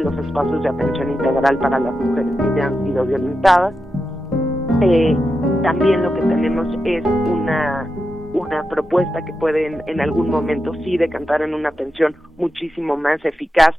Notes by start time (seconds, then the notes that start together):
Already playing: D#4 A#4
0.04 E2
0.42 B2 B3 G#4
0.81 D#3 D#4 B4
1.19 C#4 A#4
1.61 G#3 B3 G#4
2.00 A#3 G4
2.39 C2 G3 D#4
2.79 G2
3.17 C3
3.94 D#3
4.32 D#3 C4
4.69 D#2 C#3 A#3
5.05 C#3 D#3 B3
5.43 D#3 G3 C#4
5.80 G3 D#4
6.21 G3 A#3 G4
7.05 G#2 B3 G#4
7.49 D#3
7.97 G#3
8.45 G5
8.97 D#3 G#5
9.73 D#5
9.95 G#1
10.02 D#2
10.08 G#3 G#4
10.15 A#3
10.22 B3
10.28 D#4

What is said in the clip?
los espacios de atención integral para las mujeres que ya han sido violentadas. Eh, también lo que tenemos es una una propuesta que puede en, algún momento sí decantar en una atención muchísimo más eficaz